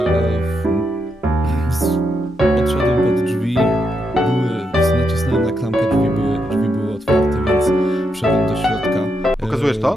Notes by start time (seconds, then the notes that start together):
0.06 E2 G4 D5
0.64 G3 D4 E4
1.23 D#2
1.81 F3 G3 C#4 D#4
2.39 D2 F#4 C#5
2.80 F#4 D5
2.97 F#3 C#4 D4
3.56 A1 A4 E5
4.14 F#3 C#4 D4 A4 F#5
4.73 E2 G4 D5
5.31 G3 D4 E4 B4
5.74 E4 C#5
5.91 A1 C#3
6.50 A3 C#4 G4
7.08 D2 F#4 A4 C#5
7.47 F#4 A4 D5
7.66 F#3 C#4 D4
8.24 A1 A4 C#5 E5
8.64 F#5
8.83 F#3 C#4 D4 D5
9.24 G4 C5 E5